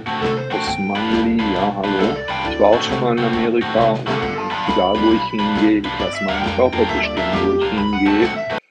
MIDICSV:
0, 0, Header, 1, 6, 480
1, 0, Start_track
1, 0, Tempo, 444115
1, 724, Time_signature, 4, 2, 24, 8
1, 9278, End_track
2, 0, Start_track
2, 0, Title_t, "Electric slide guitar"
2, 0, Program_c, 0, 29
2, 236, Note_on_c, 0, 69, 96
2, 395, Note_off_c, 0, 69, 0
2, 400, Note_on_c, 0, 72, 89
2, 557, Note_off_c, 0, 72, 0
2, 567, Note_on_c, 0, 79, 86
2, 717, Note_off_c, 0, 79, 0
2, 730, Note_on_c, 0, 79, 107
2, 1027, Note_off_c, 0, 79, 0
2, 2166, Note_on_c, 0, 69, 93
2, 2322, Note_off_c, 0, 69, 0
2, 2332, Note_on_c, 0, 74, 88
2, 2485, Note_off_c, 0, 74, 0
2, 2492, Note_on_c, 0, 79, 91
2, 2645, Note_off_c, 0, 79, 0
2, 2655, Note_on_c, 0, 74, 94
2, 2950, Note_off_c, 0, 74, 0
2, 4404, Note_on_c, 0, 69, 81
2, 4406, Note_on_c, 0, 78, 97
2, 4549, Note_off_c, 0, 69, 0
2, 4555, Note_off_c, 0, 78, 0
2, 4562, Note_on_c, 0, 69, 72
2, 4568, Note_on_c, 0, 78, 91
2, 4714, Note_off_c, 0, 69, 0
2, 4723, Note_off_c, 0, 78, 0
2, 4729, Note_on_c, 0, 77, 74
2, 4734, Note_on_c, 0, 81, 88
2, 4870, Note_off_c, 0, 77, 0
2, 4879, Note_off_c, 0, 81, 0
2, 4883, Note_on_c, 0, 77, 88
2, 4892, Note_on_c, 0, 81, 99
2, 5034, Note_off_c, 0, 77, 0
2, 5045, Note_off_c, 0, 81, 0
2, 5054, Note_on_c, 0, 83, 107
2, 5982, Note_off_c, 0, 83, 0
2, 6489, Note_on_c, 0, 74, 111
2, 6643, Note_off_c, 0, 74, 0
2, 6647, Note_on_c, 0, 76, 89
2, 6803, Note_off_c, 0, 76, 0
2, 6812, Note_on_c, 0, 79, 110
2, 7430, Note_off_c, 0, 79, 0
2, 7451, Note_on_c, 0, 76, 81
2, 7604, Note_off_c, 0, 76, 0
2, 7608, Note_on_c, 0, 74, 94
2, 7758, Note_off_c, 0, 74, 0
2, 7762, Note_on_c, 0, 76, 94
2, 7919, Note_off_c, 0, 76, 0
2, 7923, Note_on_c, 0, 67, 112
2, 8223, Note_off_c, 0, 67, 0
2, 8406, Note_on_c, 0, 83, 95
2, 8561, Note_off_c, 0, 83, 0
2, 8569, Note_on_c, 0, 78, 85
2, 8723, Note_off_c, 0, 78, 0
2, 8729, Note_on_c, 0, 81, 94
2, 8878, Note_on_c, 0, 78, 97
2, 8883, Note_off_c, 0, 81, 0
2, 9036, Note_off_c, 0, 78, 0
2, 9041, Note_on_c, 0, 76, 88
2, 9198, Note_off_c, 0, 76, 0
2, 9211, Note_on_c, 0, 71, 91
2, 9278, Note_off_c, 0, 71, 0
2, 9278, End_track
3, 0, Start_track
3, 0, Title_t, "Overdriven electric guitar"
3, 0, Program_c, 1, 29
3, 68, Note_on_c, 1, 66, 100
3, 76, Note_on_c, 1, 60, 88
3, 79, Note_on_c, 1, 57, 93
3, 80, Note_on_c, 1, 50, 81
3, 335, Note_off_c, 1, 66, 0
3, 339, Note_off_c, 1, 60, 0
3, 340, Note_off_c, 1, 57, 0
3, 341, Note_off_c, 1, 50, 0
3, 546, Note_on_c, 1, 66, 83
3, 553, Note_on_c, 1, 60, 73
3, 554, Note_on_c, 1, 57, 65
3, 559, Note_on_c, 1, 50, 72
3, 722, Note_off_c, 1, 66, 0
3, 725, Note_off_c, 1, 60, 0
3, 726, Note_off_c, 1, 57, 0
3, 728, Note_off_c, 1, 50, 0
3, 1032, Note_on_c, 1, 71, 99
3, 1038, Note_on_c, 1, 65, 92
3, 1041, Note_on_c, 1, 62, 85
3, 1047, Note_on_c, 1, 55, 75
3, 1298, Note_off_c, 1, 71, 0
3, 1301, Note_off_c, 1, 65, 0
3, 1302, Note_off_c, 1, 62, 0
3, 1305, Note_off_c, 1, 55, 0
3, 1504, Note_on_c, 1, 71, 83
3, 1507, Note_on_c, 1, 65, 80
3, 1514, Note_on_c, 1, 62, 76
3, 1516, Note_on_c, 1, 55, 68
3, 1774, Note_off_c, 1, 71, 0
3, 1776, Note_off_c, 1, 65, 0
3, 1779, Note_off_c, 1, 62, 0
3, 1780, Note_off_c, 1, 55, 0
3, 1988, Note_on_c, 1, 71, 96
3, 1991, Note_on_c, 1, 62, 90
3, 1992, Note_on_c, 1, 65, 97
3, 2000, Note_on_c, 1, 55, 74
3, 2256, Note_off_c, 1, 71, 0
3, 2258, Note_off_c, 1, 62, 0
3, 2258, Note_off_c, 1, 65, 0
3, 2263, Note_off_c, 1, 55, 0
3, 2469, Note_on_c, 1, 71, 80
3, 2475, Note_on_c, 1, 65, 75
3, 2482, Note_on_c, 1, 62, 67
3, 2485, Note_on_c, 1, 55, 64
3, 2645, Note_off_c, 1, 71, 0
3, 2648, Note_off_c, 1, 65, 0
3, 2651, Note_off_c, 1, 62, 0
3, 2653, Note_off_c, 1, 55, 0
3, 2950, Note_on_c, 1, 66, 94
3, 2956, Note_on_c, 1, 60, 88
3, 2962, Note_on_c, 1, 57, 88
3, 2963, Note_on_c, 1, 50, 77
3, 3218, Note_off_c, 1, 66, 0
3, 3221, Note_off_c, 1, 60, 0
3, 3223, Note_off_c, 1, 57, 0
3, 3224, Note_off_c, 1, 50, 0
3, 3433, Note_on_c, 1, 66, 75
3, 3440, Note_on_c, 1, 60, 85
3, 3445, Note_on_c, 1, 57, 65
3, 3449, Note_on_c, 1, 50, 71
3, 3700, Note_off_c, 1, 66, 0
3, 3703, Note_off_c, 1, 60, 0
3, 3705, Note_off_c, 1, 57, 0
3, 3707, Note_off_c, 1, 50, 0
3, 3906, Note_on_c, 1, 66, 101
3, 3911, Note_on_c, 1, 60, 81
3, 3914, Note_on_c, 1, 57, 83
3, 3920, Note_on_c, 1, 50, 69
3, 4176, Note_off_c, 1, 66, 0
3, 4178, Note_off_c, 1, 60, 0
3, 4180, Note_off_c, 1, 57, 0
3, 4183, Note_off_c, 1, 50, 0
3, 4394, Note_on_c, 1, 66, 84
3, 4398, Note_on_c, 1, 60, 67
3, 4400, Note_on_c, 1, 57, 68
3, 4405, Note_on_c, 1, 50, 67
3, 4567, Note_off_c, 1, 66, 0
3, 4569, Note_off_c, 1, 60, 0
3, 4570, Note_off_c, 1, 57, 0
3, 4573, Note_off_c, 1, 50, 0
3, 4869, Note_on_c, 1, 71, 97
3, 4871, Note_on_c, 1, 65, 87
3, 4877, Note_on_c, 1, 62, 86
3, 4881, Note_on_c, 1, 55, 75
3, 5137, Note_off_c, 1, 71, 0
3, 5138, Note_off_c, 1, 65, 0
3, 5141, Note_off_c, 1, 62, 0
3, 5143, Note_off_c, 1, 55, 0
3, 5351, Note_on_c, 1, 71, 85
3, 5355, Note_on_c, 1, 65, 81
3, 5359, Note_on_c, 1, 62, 67
3, 5366, Note_on_c, 1, 55, 64
3, 5618, Note_off_c, 1, 71, 0
3, 5620, Note_off_c, 1, 65, 0
3, 5622, Note_off_c, 1, 62, 0
3, 5625, Note_off_c, 1, 55, 0
3, 5826, Note_on_c, 1, 71, 96
3, 5831, Note_on_c, 1, 65, 99
3, 5835, Note_on_c, 1, 62, 86
3, 5841, Note_on_c, 1, 55, 78
3, 6095, Note_off_c, 1, 71, 0
3, 6098, Note_off_c, 1, 65, 0
3, 6100, Note_off_c, 1, 62, 0
3, 6103, Note_off_c, 1, 55, 0
3, 6316, Note_on_c, 1, 71, 76
3, 6321, Note_on_c, 1, 65, 73
3, 6325, Note_on_c, 1, 62, 67
3, 6329, Note_on_c, 1, 55, 59
3, 6488, Note_off_c, 1, 71, 0
3, 6491, Note_off_c, 1, 65, 0
3, 6493, Note_off_c, 1, 62, 0
3, 6494, Note_off_c, 1, 55, 0
3, 6796, Note_on_c, 1, 70, 90
3, 6800, Note_on_c, 1, 65, 88
3, 6807, Note_on_c, 1, 62, 79
3, 6809, Note_on_c, 1, 55, 78
3, 7060, Note_off_c, 1, 70, 0
3, 7062, Note_off_c, 1, 65, 0
3, 7066, Note_off_c, 1, 62, 0
3, 7067, Note_off_c, 1, 55, 0
3, 7274, Note_on_c, 1, 70, 83
3, 7278, Note_on_c, 1, 65, 81
3, 7285, Note_on_c, 1, 62, 77
3, 7288, Note_on_c, 1, 55, 73
3, 7539, Note_off_c, 1, 70, 0
3, 7541, Note_off_c, 1, 65, 0
3, 7545, Note_off_c, 1, 62, 0
3, 7546, Note_off_c, 1, 55, 0
3, 7751, Note_on_c, 1, 70, 106
3, 7755, Note_on_c, 1, 65, 88
3, 7761, Note_on_c, 1, 62, 85
3, 7766, Note_on_c, 1, 55, 82
3, 8017, Note_off_c, 1, 70, 0
3, 8019, Note_off_c, 1, 65, 0
3, 8022, Note_off_c, 1, 62, 0
3, 8025, Note_off_c, 1, 55, 0
3, 8232, Note_on_c, 1, 70, 81
3, 8237, Note_on_c, 1, 65, 76
3, 8242, Note_on_c, 1, 62, 71
3, 8247, Note_on_c, 1, 55, 61
3, 8405, Note_off_c, 1, 70, 0
3, 8408, Note_off_c, 1, 65, 0
3, 8410, Note_off_c, 1, 62, 0
3, 8413, Note_off_c, 1, 55, 0
3, 8709, Note_on_c, 1, 66, 96
3, 8714, Note_on_c, 1, 60, 91
3, 8719, Note_on_c, 1, 57, 89
3, 8722, Note_on_c, 1, 50, 79
3, 8976, Note_off_c, 1, 66, 0
3, 8978, Note_off_c, 1, 60, 0
3, 8981, Note_off_c, 1, 57, 0
3, 8982, Note_off_c, 1, 50, 0
3, 9188, Note_on_c, 1, 66, 93
3, 9192, Note_on_c, 1, 60, 79
3, 9198, Note_on_c, 1, 57, 78
3, 9202, Note_on_c, 1, 50, 72
3, 9278, Note_off_c, 1, 50, 0
3, 9278, Note_off_c, 1, 57, 0
3, 9278, Note_off_c, 1, 60, 0
3, 9278, Note_off_c, 1, 66, 0
3, 9278, End_track
4, 0, Start_track
4, 0, Title_t, "Reed electric piano"
4, 0, Program_c, 2, 4
4, 1191, Note_on_c, 2, 55, 68
4, 1192, Note_on_c, 2, 59, 56
4, 1199, Note_on_c, 2, 62, 60
4, 1200, Note_on_c, 2, 65, 64
4, 1206, Note_on_c, 2, 69, 72
4, 1476, Note_off_c, 2, 55, 0
4, 1476, Note_off_c, 2, 59, 0
4, 1480, Note_off_c, 2, 62, 0
4, 1480, Note_off_c, 2, 65, 0
4, 1483, Note_off_c, 2, 69, 0
4, 2626, Note_on_c, 2, 54, 74
4, 2635, Note_on_c, 2, 60, 67
4, 2637, Note_on_c, 2, 62, 70
4, 2643, Note_on_c, 2, 64, 70
4, 2645, Note_on_c, 2, 69, 84
4, 2914, Note_off_c, 2, 54, 0
4, 2919, Note_off_c, 2, 60, 0
4, 2919, Note_off_c, 2, 62, 0
4, 2922, Note_off_c, 2, 64, 0
4, 2924, Note_off_c, 2, 69, 0
4, 4544, Note_on_c, 2, 55, 65
4, 4550, Note_on_c, 2, 59, 59
4, 4555, Note_on_c, 2, 62, 65
4, 4559, Note_on_c, 2, 65, 65
4, 4562, Note_on_c, 2, 69, 75
4, 4833, Note_off_c, 2, 55, 0
4, 4836, Note_off_c, 2, 59, 0
4, 4838, Note_off_c, 2, 62, 0
4, 4841, Note_off_c, 2, 65, 0
4, 4842, Note_off_c, 2, 69, 0
4, 5328, Note_on_c, 2, 55, 71
4, 5334, Note_on_c, 2, 59, 68
4, 5337, Note_on_c, 2, 62, 66
4, 5344, Note_on_c, 2, 65, 68
4, 5348, Note_on_c, 2, 69, 82
4, 5497, Note_off_c, 2, 55, 0
4, 5500, Note_off_c, 2, 59, 0
4, 5501, Note_off_c, 2, 62, 0
4, 5505, Note_off_c, 2, 65, 0
4, 5507, Note_off_c, 2, 69, 0
4, 7253, Note_on_c, 2, 55, 69
4, 7263, Note_on_c, 2, 58, 66
4, 7263, Note_on_c, 2, 62, 64
4, 7268, Note_on_c, 2, 65, 67
4, 7272, Note_on_c, 2, 69, 75
4, 7881, Note_off_c, 2, 55, 0
4, 7886, Note_off_c, 2, 58, 0
4, 7886, Note_off_c, 2, 62, 0
4, 7889, Note_off_c, 2, 65, 0
4, 7891, Note_off_c, 2, 69, 0
4, 7906, Note_on_c, 2, 55, 72
4, 7909, Note_on_c, 2, 58, 68
4, 7915, Note_on_c, 2, 62, 68
4, 7919, Note_on_c, 2, 65, 62
4, 7926, Note_on_c, 2, 69, 75
4, 8193, Note_off_c, 2, 55, 0
4, 8194, Note_off_c, 2, 58, 0
4, 8197, Note_off_c, 2, 62, 0
4, 8200, Note_off_c, 2, 65, 0
4, 8203, Note_off_c, 2, 69, 0
4, 9278, End_track
5, 0, Start_track
5, 0, Title_t, "Fingered electric bass"
5, 0, Program_c, 3, 33
5, 67, Note_on_c, 3, 45, 90
5, 208, Note_off_c, 3, 45, 0
5, 245, Note_on_c, 3, 48, 84
5, 494, Note_off_c, 3, 48, 0
5, 544, Note_on_c, 3, 33, 93
5, 687, Note_off_c, 3, 33, 0
5, 728, Note_on_c, 3, 31, 107
5, 1116, Note_off_c, 3, 31, 0
5, 1203, Note_on_c, 3, 38, 93
5, 1454, Note_off_c, 3, 38, 0
5, 1509, Note_on_c, 3, 38, 88
5, 1651, Note_off_c, 3, 38, 0
5, 1684, Note_on_c, 3, 35, 94
5, 1935, Note_off_c, 3, 35, 0
5, 1993, Note_on_c, 3, 35, 86
5, 2133, Note_off_c, 3, 35, 0
5, 2164, Note_on_c, 3, 36, 86
5, 2415, Note_off_c, 3, 36, 0
5, 2470, Note_on_c, 3, 36, 84
5, 2612, Note_off_c, 3, 36, 0
5, 2641, Note_on_c, 3, 38, 98
5, 2893, Note_off_c, 3, 38, 0
5, 2952, Note_on_c, 3, 45, 89
5, 3093, Note_off_c, 3, 45, 0
5, 3121, Note_on_c, 3, 48, 92
5, 3374, Note_off_c, 3, 48, 0
5, 3433, Note_on_c, 3, 48, 89
5, 3574, Note_off_c, 3, 48, 0
5, 3604, Note_on_c, 3, 45, 99
5, 3855, Note_off_c, 3, 45, 0
5, 3913, Note_on_c, 3, 45, 89
5, 4054, Note_off_c, 3, 45, 0
5, 4082, Note_on_c, 3, 48, 82
5, 4334, Note_off_c, 3, 48, 0
5, 4391, Note_on_c, 3, 48, 94
5, 4533, Note_off_c, 3, 48, 0
5, 4565, Note_on_c, 3, 31, 108
5, 4955, Note_off_c, 3, 31, 0
5, 5040, Note_on_c, 3, 38, 92
5, 5293, Note_off_c, 3, 38, 0
5, 5341, Note_on_c, 3, 38, 91
5, 5486, Note_off_c, 3, 38, 0
5, 5523, Note_on_c, 3, 35, 93
5, 5774, Note_off_c, 3, 35, 0
5, 5824, Note_on_c, 3, 35, 83
5, 5968, Note_off_c, 3, 35, 0
5, 6004, Note_on_c, 3, 36, 91
5, 6254, Note_off_c, 3, 36, 0
5, 6309, Note_on_c, 3, 36, 89
5, 6451, Note_off_c, 3, 36, 0
5, 6482, Note_on_c, 3, 31, 98
5, 6733, Note_off_c, 3, 31, 0
5, 6790, Note_on_c, 3, 38, 100
5, 6931, Note_off_c, 3, 38, 0
5, 6960, Note_on_c, 3, 41, 90
5, 7212, Note_off_c, 3, 41, 0
5, 7271, Note_on_c, 3, 41, 86
5, 7412, Note_off_c, 3, 41, 0
5, 7442, Note_on_c, 3, 38, 98
5, 7693, Note_off_c, 3, 38, 0
5, 7747, Note_on_c, 3, 38, 89
5, 7889, Note_off_c, 3, 38, 0
5, 7923, Note_on_c, 3, 41, 95
5, 8174, Note_off_c, 3, 41, 0
5, 8231, Note_on_c, 3, 37, 92
5, 8372, Note_off_c, 3, 37, 0
5, 8400, Note_on_c, 3, 38, 103
5, 8791, Note_off_c, 3, 38, 0
5, 8882, Note_on_c, 3, 45, 91
5, 9132, Note_off_c, 3, 45, 0
5, 9187, Note_on_c, 3, 45, 95
5, 9278, Note_off_c, 3, 45, 0
5, 9278, End_track
6, 0, Start_track
6, 0, Title_t, "Drums"
6, 70, Note_on_c, 9, 51, 55
6, 90, Note_on_c, 9, 38, 35
6, 178, Note_off_c, 9, 51, 0
6, 198, Note_off_c, 9, 38, 0
6, 243, Note_on_c, 9, 36, 82
6, 244, Note_on_c, 9, 51, 78
6, 264, Note_on_c, 9, 38, 109
6, 351, Note_off_c, 9, 36, 0
6, 353, Note_off_c, 9, 51, 0
6, 372, Note_off_c, 9, 38, 0
6, 552, Note_on_c, 9, 51, 57
6, 572, Note_on_c, 9, 38, 37
6, 660, Note_off_c, 9, 51, 0
6, 680, Note_off_c, 9, 38, 0
6, 725, Note_on_c, 9, 36, 84
6, 725, Note_on_c, 9, 51, 80
6, 833, Note_off_c, 9, 51, 0
6, 834, Note_off_c, 9, 36, 0
6, 1032, Note_on_c, 9, 51, 59
6, 1052, Note_on_c, 9, 38, 34
6, 1140, Note_off_c, 9, 51, 0
6, 1160, Note_off_c, 9, 38, 0
6, 1203, Note_on_c, 9, 51, 84
6, 1205, Note_on_c, 9, 36, 85
6, 1223, Note_on_c, 9, 38, 116
6, 1311, Note_off_c, 9, 51, 0
6, 1313, Note_off_c, 9, 36, 0
6, 1331, Note_off_c, 9, 38, 0
6, 1513, Note_on_c, 9, 51, 64
6, 1532, Note_on_c, 9, 38, 33
6, 1621, Note_off_c, 9, 51, 0
6, 1640, Note_off_c, 9, 38, 0
6, 1686, Note_on_c, 9, 36, 91
6, 1686, Note_on_c, 9, 51, 89
6, 1706, Note_on_c, 9, 38, 32
6, 1794, Note_off_c, 9, 36, 0
6, 1794, Note_off_c, 9, 51, 0
6, 1814, Note_off_c, 9, 38, 0
6, 1994, Note_on_c, 9, 51, 60
6, 2014, Note_on_c, 9, 38, 34
6, 2102, Note_off_c, 9, 51, 0
6, 2122, Note_off_c, 9, 38, 0
6, 2166, Note_on_c, 9, 36, 74
6, 2166, Note_on_c, 9, 51, 78
6, 2186, Note_on_c, 9, 38, 107
6, 2274, Note_off_c, 9, 51, 0
6, 2275, Note_off_c, 9, 36, 0
6, 2294, Note_off_c, 9, 38, 0
6, 2476, Note_on_c, 9, 51, 69
6, 2496, Note_on_c, 9, 38, 37
6, 2584, Note_off_c, 9, 51, 0
6, 2604, Note_off_c, 9, 38, 0
6, 2645, Note_on_c, 9, 36, 93
6, 2645, Note_on_c, 9, 51, 91
6, 2753, Note_off_c, 9, 36, 0
6, 2753, Note_off_c, 9, 51, 0
6, 2953, Note_on_c, 9, 51, 70
6, 2973, Note_on_c, 9, 38, 35
6, 3061, Note_off_c, 9, 51, 0
6, 3081, Note_off_c, 9, 38, 0
6, 3124, Note_on_c, 9, 36, 88
6, 3124, Note_on_c, 9, 51, 86
6, 3143, Note_on_c, 9, 38, 103
6, 3232, Note_off_c, 9, 36, 0
6, 3232, Note_off_c, 9, 51, 0
6, 3251, Note_off_c, 9, 38, 0
6, 3433, Note_on_c, 9, 51, 62
6, 3453, Note_on_c, 9, 38, 33
6, 3541, Note_off_c, 9, 51, 0
6, 3561, Note_off_c, 9, 38, 0
6, 3600, Note_on_c, 9, 51, 88
6, 3604, Note_on_c, 9, 36, 91
6, 3620, Note_on_c, 9, 38, 33
6, 3708, Note_off_c, 9, 51, 0
6, 3712, Note_off_c, 9, 36, 0
6, 3728, Note_off_c, 9, 38, 0
6, 3917, Note_on_c, 9, 51, 58
6, 3936, Note_on_c, 9, 38, 36
6, 4025, Note_off_c, 9, 51, 0
6, 4044, Note_off_c, 9, 38, 0
6, 4085, Note_on_c, 9, 36, 79
6, 4105, Note_on_c, 9, 38, 61
6, 4193, Note_off_c, 9, 36, 0
6, 4213, Note_off_c, 9, 38, 0
6, 4261, Note_on_c, 9, 38, 74
6, 4369, Note_off_c, 9, 38, 0
6, 4422, Note_on_c, 9, 38, 108
6, 4530, Note_off_c, 9, 38, 0
6, 4565, Note_on_c, 9, 36, 92
6, 4567, Note_on_c, 9, 51, 89
6, 4587, Note_on_c, 9, 38, 33
6, 4673, Note_off_c, 9, 36, 0
6, 4676, Note_off_c, 9, 51, 0
6, 4695, Note_off_c, 9, 38, 0
6, 4875, Note_on_c, 9, 51, 55
6, 4894, Note_on_c, 9, 38, 35
6, 4983, Note_off_c, 9, 51, 0
6, 5002, Note_off_c, 9, 38, 0
6, 5045, Note_on_c, 9, 36, 87
6, 5047, Note_on_c, 9, 51, 80
6, 5066, Note_on_c, 9, 38, 119
6, 5153, Note_off_c, 9, 36, 0
6, 5155, Note_off_c, 9, 51, 0
6, 5174, Note_off_c, 9, 38, 0
6, 5356, Note_on_c, 9, 51, 62
6, 5375, Note_on_c, 9, 38, 33
6, 5464, Note_off_c, 9, 51, 0
6, 5483, Note_off_c, 9, 38, 0
6, 5524, Note_on_c, 9, 36, 88
6, 5526, Note_on_c, 9, 51, 83
6, 5545, Note_on_c, 9, 38, 33
6, 5632, Note_off_c, 9, 36, 0
6, 5634, Note_off_c, 9, 51, 0
6, 5653, Note_off_c, 9, 38, 0
6, 5835, Note_on_c, 9, 51, 63
6, 5854, Note_on_c, 9, 38, 32
6, 5943, Note_off_c, 9, 51, 0
6, 5962, Note_off_c, 9, 38, 0
6, 6002, Note_on_c, 9, 51, 83
6, 6003, Note_on_c, 9, 36, 75
6, 6021, Note_on_c, 9, 38, 111
6, 6110, Note_off_c, 9, 51, 0
6, 6111, Note_off_c, 9, 36, 0
6, 6130, Note_off_c, 9, 38, 0
6, 6309, Note_on_c, 9, 51, 69
6, 6328, Note_on_c, 9, 38, 35
6, 6417, Note_off_c, 9, 51, 0
6, 6436, Note_off_c, 9, 38, 0
6, 6482, Note_on_c, 9, 36, 86
6, 6483, Note_on_c, 9, 51, 95
6, 6590, Note_off_c, 9, 36, 0
6, 6591, Note_off_c, 9, 51, 0
6, 6789, Note_on_c, 9, 51, 64
6, 6808, Note_on_c, 9, 38, 38
6, 6897, Note_off_c, 9, 51, 0
6, 6916, Note_off_c, 9, 38, 0
6, 6960, Note_on_c, 9, 51, 86
6, 6962, Note_on_c, 9, 36, 88
6, 6979, Note_on_c, 9, 38, 112
6, 7068, Note_off_c, 9, 51, 0
6, 7070, Note_off_c, 9, 36, 0
6, 7088, Note_off_c, 9, 38, 0
6, 7273, Note_on_c, 9, 51, 67
6, 7292, Note_on_c, 9, 38, 33
6, 7381, Note_off_c, 9, 51, 0
6, 7400, Note_off_c, 9, 38, 0
6, 7443, Note_on_c, 9, 36, 93
6, 7446, Note_on_c, 9, 51, 87
6, 7551, Note_off_c, 9, 36, 0
6, 7554, Note_off_c, 9, 51, 0
6, 7754, Note_on_c, 9, 51, 66
6, 7774, Note_on_c, 9, 38, 37
6, 7862, Note_off_c, 9, 51, 0
6, 7882, Note_off_c, 9, 38, 0
6, 7922, Note_on_c, 9, 51, 78
6, 7923, Note_on_c, 9, 36, 85
6, 7942, Note_on_c, 9, 38, 108
6, 8030, Note_off_c, 9, 51, 0
6, 8031, Note_off_c, 9, 36, 0
6, 8050, Note_off_c, 9, 38, 0
6, 8233, Note_on_c, 9, 51, 62
6, 8253, Note_on_c, 9, 38, 36
6, 8342, Note_off_c, 9, 51, 0
6, 8361, Note_off_c, 9, 38, 0
6, 8404, Note_on_c, 9, 36, 92
6, 8406, Note_on_c, 9, 51, 78
6, 8512, Note_off_c, 9, 36, 0
6, 8514, Note_off_c, 9, 51, 0
6, 8713, Note_on_c, 9, 51, 64
6, 8732, Note_on_c, 9, 38, 36
6, 8821, Note_off_c, 9, 51, 0
6, 8840, Note_off_c, 9, 38, 0
6, 8881, Note_on_c, 9, 51, 81
6, 8882, Note_on_c, 9, 36, 89
6, 8900, Note_on_c, 9, 38, 124
6, 8989, Note_off_c, 9, 51, 0
6, 8990, Note_off_c, 9, 36, 0
6, 9008, Note_off_c, 9, 38, 0
6, 9194, Note_on_c, 9, 51, 62
6, 9213, Note_on_c, 9, 38, 32
6, 9278, Note_off_c, 9, 38, 0
6, 9278, Note_off_c, 9, 51, 0
6, 9278, End_track
0, 0, End_of_file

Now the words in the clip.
Osmanli, ja, hallo. Ich war auch schon mal in Amerika und egal wo ich hingehe, ich lasse meinen Körper bestimmen, wo ich hingehe.